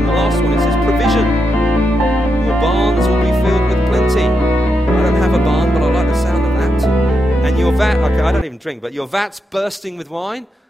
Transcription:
Already playing: A1 A3 C4 D4 C5 F5
0.08 C4 D4 F4 C5
0.32 A3 D4 F4
0.55 C4 D4 F4
0.80 A3 D4
1.03 A2 C4 D4 E4 F4 G5
1.28 A3 D4 A4
1.53 A3 C4 D4 F4
1.76 A3 D4
2.00 C4 F4 A4 C5 A5
2.24 A3 D4 A4
2.48 C4 D4 F4
2.71 A3 D4 F4
2.96 B1 A3 B3 D#4 F#4 B4 D#5
3.21 A3 D#4 D#5
3.44 F#3 B3 E4 F#4 F#5
3.67 A3 D#4 B4
3.91 B3 F#4 A4 B4 D#5
4.15 A3 D#4 D#5
4.39 B3 D#4 F#4 B4
4.64 A3 D#4
4.86 B1 E3 B3 D4 E4 G#4
5.10 G#3 E4 B4
5.34 B3 D4 F4 G#4
5.59 G#3 E4
5.82 B3 D4 E4 B4
6.07 G#3 E4 B4
6.33 B3 D4 E4
6.58 G#3 E4 G#4
6.83 C2 B3 C4 A4 B4 E5
7.07 C4 A4 C5
7.31 B3 B4 E5
7.56 C4 A4
7.80 E4 A4 B4 C5
7.85 B3
8.06 C4 A4 C5
8.32 B3 E4 G4 A4 B4

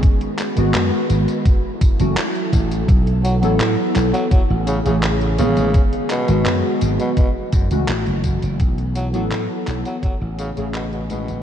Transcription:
Already playing: D#3 G#3 B3 G#4
0.03 G#3 F#4 B4, kick, closed hi-hat, tambourine
0.21 closed hi-hat
0.39 clap, closed hi-hat, tambourine
0.55 G#1 D#3 G#3 B3 F#4, closed hi-hat, tambourine
0.74 F#2, clap, closed hi-hat, tambourine
1.10 G#1, closed hi-hat, tambourine
1.28 closed hi-hat, tambourine
1.45 F#3 E4 A4, kick, closed hi-hat, tambourine
1.81 kick, closed hi-hat, tambourine
1.99 F#1 E3 A3 C#4 F#4, closed hi-hat, tambourine
2.17 clap, closed hi-hat, tambourine
2.35 closed hi-hat
2.53 A1, kick, closed hi-hat, tambourine
2.71 closed hi-hat, tambourine
2.88 B1 E3 B3, kick, closed hi-hat, tambourine
3.07 closed hi-hat
3.24 F#3, closed hi-hat, tambourine
3.41 A1 F#3 B3 E4 A4, closed hi-hat, tambourine
3.60 A2, clap, closed hi-hat, tambourine
3.96 B1, clap, closed hi-hat, tambourine
4.13 F#3, closed hi-hat, tambourine
4.31 C#3 F#3 C#4 G#4, muted slap bass stroke, kick, closed hi-hat, tambourine
4.50 A1
4.67 C#3, closed hi-hat, tambourine
4.85 A1 C#3 E3 A3 C#4 G#4, closed hi-hat, tambourine
5.03 clap, closed hi-hat, tambourine
5.21 closed hi-hat
5.37 A1 C#3 D#3 G#3 B3 G#4, closed hi-hat, tambourine
5.57 A1, closed hi-hat, tambourine
5.74 F#3 B3, kick, closed hi-hat, tambourine
5.93 closed hi-hat
6.10 B2, clap, closed hi-hat, tambourine
6.28 G#1 D#3 G#3 B3 F#4, closed hi-hat, tambourine
6.46 F#2, clap, closed hi-hat, tambourine
6.81 G#1, closed hi-hat, tambourine
7.00 B2, closed hi-hat, tambourine
7.17 B2 E3 A3 F#4, kick, closed hi-hat, tambourine
7.53 F#2, kick, closed hi-hat, tambourine
7.71 C#2 E3 A3 C#4 F#4, closed hi-hat, tambourine
7.88 A1, clap, closed hi-hat, tambourine
8.06 F#1, closed hi-hat
8.24 kick, closed hi-hat, tambourine
8.43 F#1, closed hi-hat, tambourine
8.60 B1 B3 A4, kick, closed hi-hat, tambourine
8.78 closed hi-hat
8.95 F#3, closed hi-hat, tambourine
9.13 A1 F#3 B3 E4 A4, closed hi-hat, tambourine
9.31 A2, clap, closed hi-hat, tambourine
9.67 B1, clap, closed hi-hat, tambourine
9.85 F#3, closed hi-hat, tambourine
10.03 C#3 F#3 C#4 G#4, muted slap bass stroke, kick, closed hi-hat, tambourine
10.22 A1
10.39 C#3, closed hi-hat, tambourine
10.56 A1 C#3 E3 A3 C#4 G#4, closed hi-hat, tambourine
10.74 B2, clap, closed hi-hat, tambourine
10.93 B2, closed hi-hat
11.09 A1 B2 D#3 G#3 B3 G#4, closed hi-hat, tambourine
11.28 A1, closed hi-hat, tambourine

